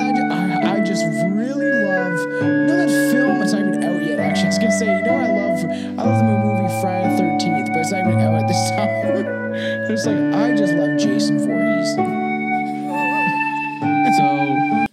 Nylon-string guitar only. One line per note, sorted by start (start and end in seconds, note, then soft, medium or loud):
0.00 2.37 D3 soft
0.00 0.61 A3 soft
0.63 2.38 A3 soft
0.63 2.38 E4 soft
2.41 4.14 D3 soft
3.27 4.14 A3 soft
3.27 4.14 F#4 soft
4.18 6.00 G2 soft
5.09 6.00 B3 soft
5.09 6.00 E4 soft
6.04 8.01 A2 soft
7.03 8.01 A3 soft
7.03 8.01 D4 soft
8.04 9.99 A2 soft
9.02 9.99 A3 soft
9.02 9.99 C#4 soft
10.04 13.77 D3 soft
11.02 11.96 A3 soft
11.97 13.77 A3 soft
11.97 13.78 F#4 soft
13.82 14.86 D3 soft
14.71 14.86 A3 soft